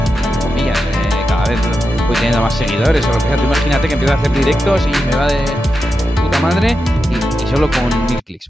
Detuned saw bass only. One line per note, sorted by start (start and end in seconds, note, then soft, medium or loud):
0.00 0.92 E1 loud
0.93 1.45 A1 loud
1.46 1.97 A#1 medium
1.98 2.67 F1 medium
2.85 3.58 A#1 loud
3.58 3.89 A1 loud
3.90 4.24 A#1 loud
4.25 4.76 A#1 loud
4.78 5.26 F1 medium
5.26 5.46 E1 medium
5.82 6.15 A#1 loud
6.17 6.78 F2 medium
6.78 7.03 E2 medium
7.04 7.55 A1 medium
7.56 8.20 E1 medium